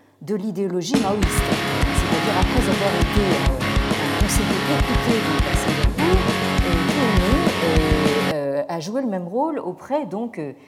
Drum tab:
HH |--------|oooooooo|oooooooo|oooooooo|
SD |------o-|--o---o-|--o---o-|--o---o-|
BD |--------|oo--oo--|oo--oo-o|-o--oo--|

HH |oooooooo|oooooooo|oooooooo|
SD |--o---o-|--o---o-|--o---o-|
BD |oo--oo-o|-o--oo--|oo--oo--|